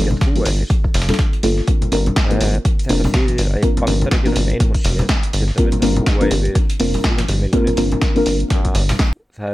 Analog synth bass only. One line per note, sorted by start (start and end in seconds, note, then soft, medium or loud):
0.00 0.14 G1 loud
0.46 0.63 G1 medium
0.94 1.12 F1 loud
1.43 1.61 G1 medium
1.92 2.09 G1 loud
2.41 2.58 G1 medium
2.89 3.07 F1 loud
3.38 3.56 G1 medium
3.87 4.05 G1 loud
4.36 4.53 G1 medium
4.85 5.02 F1 medium
5.33 5.51 G1 medium
5.82 6.00 G1 loud
6.31 6.48 G1 medium
6.80 6.97 F1 loud
7.28 7.46 G1 medium
7.77 7.95 G1 loud
8.26 8.44 G1 medium
8.75 8.92 G1 loud